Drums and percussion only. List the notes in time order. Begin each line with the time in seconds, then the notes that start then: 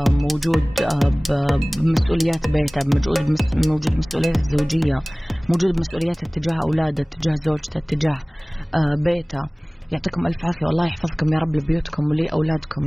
0.06 kick
0.30 closed hi-hat
0.43 closed hi-hat
0.54 kick, cross-stick
0.78 closed hi-hat, cowbell, claves
0.90 closed hi-hat
1.01 kick
1.25 closed hi-hat
1.49 kick, cross-stick
1.62 claves
1.73 closed hi-hat
1.97 kick
2.20 closed hi-hat
2.33 closed hi-hat
2.44 kick, cross-stick, claves
2.68 closed hi-hat
2.81 closed hi-hat
2.92 kick
3.16 closed hi-hat, cowbell
3.39 kick, claves
3.52 kick
3.63 closed hi-hat
3.87 kick
4.11 closed hi-hat
4.24 closed hi-hat, claves
4.35 kick
4.58 closed hi-hat, cowbell
4.71 closed hi-hat
4.82 kick
5.06 closed hi-hat, claves
5.30 kick
5.54 closed hi-hat
5.78 kick
5.90 claves
6.01 closed hi-hat
6.14 closed hi-hat
6.25 kick
6.49 closed hi-hat
6.62 closed hi-hat
6.73 kick, claves
6.97 closed hi-hat, cowbell
7.20 kick
7.33 kick
7.44 closed hi-hat
7.57 claves
7.68 kick
7.92 closed hi-hat
8.05 closed hi-hat
8.16 kick
8.39 closed hi-hat, cowbell, claves
8.52 closed hi-hat
8.63 kick
8.87 closed hi-hat, cowbell
9.11 kick
9.24 claves
9.35 closed hi-hat
9.59 kick
9.82 closed hi-hat, cowbell
9.95 closed hi-hat
10.06 kick, claves
10.19 cowbell
10.30 closed hi-hat
10.43 closed hi-hat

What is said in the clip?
موجود بمسؤوليات بيته موجود موجود بمسؤوليات الزوجيه موجود بمسؤوليات اتجاه أولاده اتجاه زوجته اتجاه بيته. يعطيكم ألف عافية. والله يحفظكم يا رب لبيوتكم ولأولادكم.